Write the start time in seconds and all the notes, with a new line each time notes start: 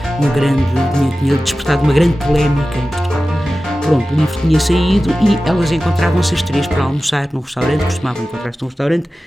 0.03 A#2 F3 F4 F5, high conga, low agogo, short guiro, maracas
0.22 D3 A#3 A#4 D5, cowbell, high conga, long guiro, maracas
0.40 A#3 A#4 D5, high conga, low agogo, maracas
0.57 F2, cowbell, high conga, low agogo, short guiro, claves, maracas
0.76 D3 F3 F4 F5, cowbell, high conga, short guiro, maracas
0.94 F3 F4 F5, cowbell, high conga, low agogo, long guiro, maracas
1.12 high conga, low agogo, claves, maracas
1.30 C3 A3 A4 C5, cowbell, high conga, short guiro, maracas
1.48 C2, cowbell, high conga, low agogo, short guiro, maracas
1.66 F3 F4 F5, cowbell, high conga, low agogo, long guiro, maracas
1.84 D#3 A3 A4 C5, high conga, low agogo, claves, maracas
2.01 A#1, cowbell, high conga, short guiro, maracas
2.20 F3 F4 F5, high conga, short guiro, maracas
2.38 F3, cowbell, high conga, low agogo, long guiro, claves, maracas
2.56 A#3 A#4 D5, high conga, maracas
2.74 cowbell, high conga, low agogo, short guiro, claves, maracas
2.92 F2 F3 F4 F5, low agogo, short guiro, maracas
3.10 D3 A#3 A#4 D5, cowbell, high conga, long guiro, maracas
3.28 A#3 A#4 D5, high conga, low agogo, maracas
3.46 F2, cowbell, high conga, low timbale, low agogo, short guiro, claves, maracas
3.64 D3 F3 F4 F5, cowbell, high conga, short guiro, maracas
3.82 F3 F4 F5, cowbell, high conga, low agogo, long guiro, maracas
4.00 high conga, low agogo, claves, maracas
4.18 C3 A3 A4 C5, cowbell, high conga, short guiro, maracas
4.35 C2, cowbell, high conga, low agogo, short guiro, maracas
4.54 F3 F4 F5, cowbell, high conga, low agogo, long guiro, maracas
4.72 D#3 A3 A4 C5, high conga, low agogo, claves, maracas
4.90 A#1, cowbell, high conga, short guiro, maracas
5.08 F3 F4 F5, high conga, short guiro, maracas
5.26 F3, cowbell, high conga, low agogo, long guiro, claves, maracas
5.44 A#3 A#4 D5, maracas
5.62 cowbell, high conga, low agogo, short guiro, claves, maracas
5.80 F2 F3 F4 F5, high conga, low agogo, short guiro, maracas
5.98 D3 A#3 A#4 D5, cowbell, long guiro, maracas
6.17 A#3 A#4 D5, high conga, low agogo, maracas
6.34 F2, cowbell, high conga, low agogo, short guiro, claves, maracas
6.53 D3 F3 F4 F5, cowbell, high conga, short guiro, maracas
6.70 F2 C3 D#3 F3 D#4 F4 A4, cowbell, high conga, high timbale, long guiro, claves, maracas
7.61 F2 C3 D#3 F3 D#4 F4 A4, cowbell, high conga, high timbale, long guiro, claves, maracas
7.79 F2 C3 D#3 F3 D#4 F4 A4, cowbell, high conga, high timbale, long guiro, claves, maracas
8.15 cowbell, high conga, low agogo, claves, maracas
8.33 A#3 A#4 D5, high conga, maracas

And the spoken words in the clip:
um grande, tinha, tinha despertado uma grande polémica em Portugal. Pronto, o livro tinha saído e elas encontravam-se as três para almoçar num restaurante, costumavam encontrar-se num restaurante,